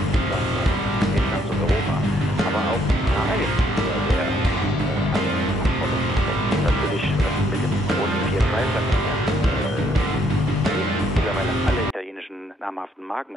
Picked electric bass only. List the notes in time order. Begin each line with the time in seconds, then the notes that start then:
0.00 G1
0.14 F1
0.66 G1
1.00 G1
1.18 C2
1.36 muted picked electric bass stroke
1.52 G1
1.69 G1
1.87 G1
2.05 G1
2.22 G1
2.39 F2
2.73 G1
2.90 F1
3.07 C2
3.25 G1
3.41 A#1
3.59 G1
4.11 F2
4.45 G1
4.62 G1
4.78 G1
4.96 G1
5.12 F2
5.47 G1
5.65 F1
6.17 G1
6.51 G1
6.68 C2
6.86 muted picked electric bass stroke
7.04 G1
7.20 G1
7.38 G1
7.55 G1
7.72 G1
7.90 F2
8.24 G1
8.41 F1
8.92 G1
9.27 G1
9.44 C2
9.61 muted picked electric bass stroke
9.78 G1
9.96 G1
10.13 G1
10.31 G1
10.49 G1
10.65 F2
11.01 G1
11.17 F1
11.68 G1